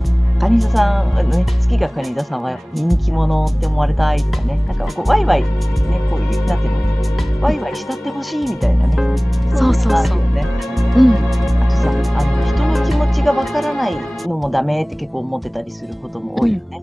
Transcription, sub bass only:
X:1
M:4/4
L:1/8
Q:"Swing 16ths" 1/4=84
K:Bbm
V:1 name="Sub bass" clef=bass
B,,,3 B,,,2 z3 | A,,,3 A,,,2 E,,, A,,,2 | A,,,3 A,,,2 z3 | B,,,3 B,,,2 F,,, B,,,2 |
B,,,3 B,,,2 z3 |]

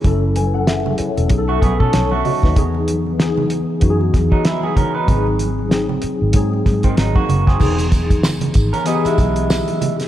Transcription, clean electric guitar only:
X:1
M:4/4
L:1/16
Q:"Swing 16ths" 1/4=95
K:E
V:1 name="Clean electric guitar"
z8 z [A,F] [B,G] [CA]2 [A,F]3 | z8 z3 [F,D] [G,E] [B,G] [C^A] [DB]- | [DB] z8 z2 [D,^B,] [F,D] [^A,F]2 [B,G]- | [^B,G] z6 [C^A] [=B,G] [G,E]6 z |]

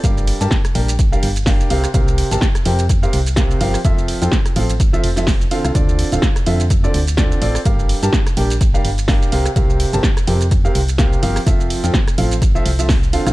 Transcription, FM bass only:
X:1
M:4/4
L:1/16
Q:"Swing 16ths" 1/4=126
K:F
V:1 name="FM bass" clef=bass
G,,,2 z G,, z2 B,,,3 z G,,,3 z C,, z | C,,2 z G,,, z2 F,,3 z C,,3 z G,,, z | F,,,2 z F,, z2 A,,,3 z F,,,3 z2 C,, | D,,2 z D,,, z2 F,,3 z D,,3 z A,,, z |
G,,,2 z G,, z2 B,,,3 z G,,,3 z C,, z | C,,2 z G,,, z2 F,,3 z C,,3 z G,,, z | F,,,2 z F,, z2 A,,,3 z C,,4 z A,,, |]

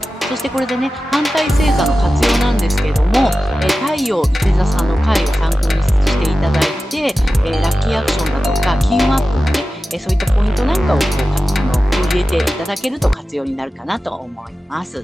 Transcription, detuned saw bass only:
X:1
M:4/4
L:1/8
Q:"Swing 16ths" 1/4=164
K:Cm
V:1 name="Detuned saw bass" clef=bass
z8 | G,,,3 D,, G,,, G,,,3- | G,,,3 D,, z4 | G,,,3 D,, G,,, G,,,3- |
G,,,3 D,, z3 D,,, | G,,,3 D,, G,,, G,,,3- | G,,,3 D,, z4 | G,,,3 D,, G,,, G,,,3- |
G,,,3 D,, z3 G,,, |]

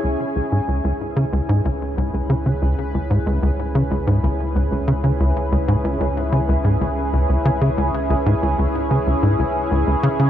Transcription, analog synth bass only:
X:1
M:4/4
L:1/16
Q:1/4=93
K:C#m
V:1 name="Analog synth bass" clef=bass
C,, z C,, G,, C,, C,, z C, C,, G,, C,, z C,, C,, C, C, | C,, z C,, G,, C,, C,, z C, C,, G,, C,, z C,, C,, C, C, | C,, z C,, G,, C,, C,, z C, C,, G,, C,, z C,, C,, C, C, | C,, z C,, G,, C,, C,, z C, C,, G,, C,, z C,, C,, C, C, |]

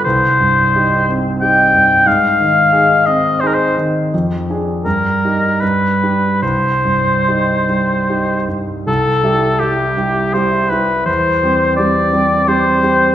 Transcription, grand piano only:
X:1
M:3/4
L:1/8
Q:1/4=83
K:Cm
V:1 name="Grand piano"
C,, G,, [EG] C [EG] G,, | A,, E, [EA] C [EA] E, | F,, [DA] G,, [EG] G,, [DG] | C,, G,, [EG] G, [EG] G,, |
[K:C] C,, [G,EG] [G,EG] [G,EG] [G,EG] [G,EG] | E,, [G,CG] [G,CG] [G,CG] [G,CG] [G,CG] |]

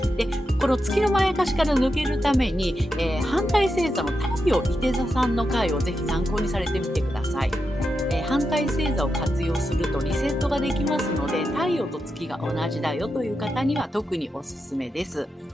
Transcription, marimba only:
X:1
M:4/4
L:1/16
Q:"Swing 16ths" 1/4=104
K:Cm
V:1 name="Marimba"
F F z E A2 G2 F F3 F z A c | z2 F z E2 C c f F z E G3 c | F F z E G2 G2 F F3 F z G c | z2 F z E2 C c f F z E G3 c |
F F z E G2 G2 F F z2 E z G E | z16 |]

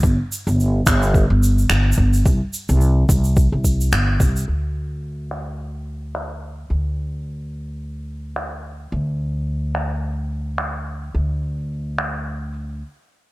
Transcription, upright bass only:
X:1
M:4/4
L:1/16
Q:"Swing 16ths" 1/4=108
K:Clyd
V:1 name="Upright bass" clef=bass
G,,, z2 G,,,3 G,,,3 G,,,3 G,,,2 G,,,2 | C,, z2 C,,3 C,,3 C,,3 G,,,2 C,,2 | D,,16 | D,,16 |
D,,16 | D,,12 z4 |]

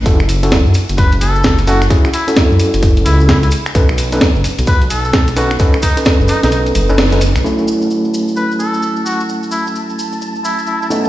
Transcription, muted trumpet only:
X:1
M:4/4
L:1/16
Q:"Swing 16ths" 1/4=130
K:F#dor
V:1 name="Muted trumpet"
z8 B z A3 z F z | z2 E z6 z E z E E z2 | z8 B z A3 z F z | z2 D z3 D D D z6 z |
z8 B z A3 z F z | z2 E z6 z E z E E z2 |]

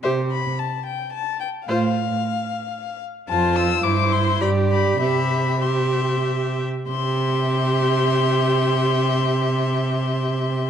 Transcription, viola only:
X:1
M:3/4
L:1/8
Q:1/4=99
K:C
V:1 name="Viola"
G z4 z | F z4 z | F2 E2 G2 | G2 G3 z |
G6- | G6 |]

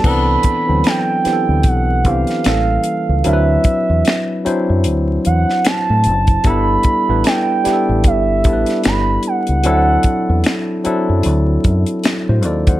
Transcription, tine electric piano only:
X:1
M:4/4
L:1/16
Q:"Swing 16ths" 1/4=75
K:Dmix
V:1 name="Tine electric piano"
[E,B,CDA]3 [E,F,B,CD]3 [E,B,CDGA]3 z [E,B,CDG]2 [E,G,_B,C^CA]3 z | [F,CDE_B=B]4- [F,CDE_B=B] z [F,CDEc]6- [F,CDEc] z3 | [G,B,DEA]3 [G,B,DEB]3 [G,B,DEGA]3 z [G,B,DEAB]4- [G,B,DEAB] z | [F,CDEA]4- [F,CDEA] z [F,CDEA]6- [F,CDEA] [Fc] [Ad] [cf] |]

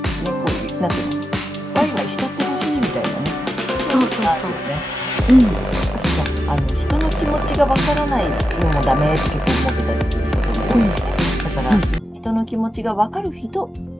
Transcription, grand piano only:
X:1
M:4/4
L:1/8
Q:1/4=140
K:Cdor
V:1 name="Grand piano"
[Dd] [Cc]3 [Dd] z3 | [Dd]3 [^F^f]3 [Dd]2- | [Dd] [Cc]3 z4 | z8 |
z8 | z8 | z8 |]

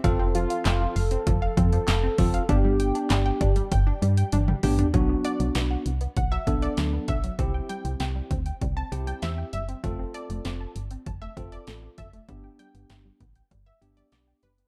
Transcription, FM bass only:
X:1
M:4/4
L:1/16
Q:1/4=98
K:G
V:1 name="FM bass" clef=bass
=F,,,4 F,,,2 F,,,2 F,,,2 =F,,2 F,,,2 F,,,2 | G,,,4 G,,,2 G,,,2 G,,,2 G,,2 G,,,2 A,,,2 | B,,,2 z B,,, B,,,2 C,,2 B,,,2 B,,,2 D,,2 B,,,2 | C,,2 z C,, C,,2 D,,2 C,,2 C,,2 E,,2 F,,,2 |
=F,,,2 z F,,, F,,,2 G,,,2 F,,,2 F,,,2 A,,,2 F,,,2 | G,,,2 z G,,, G,,,2 A,,,2 G,,,2 G,,,2 B,,,2 F,,,2 |]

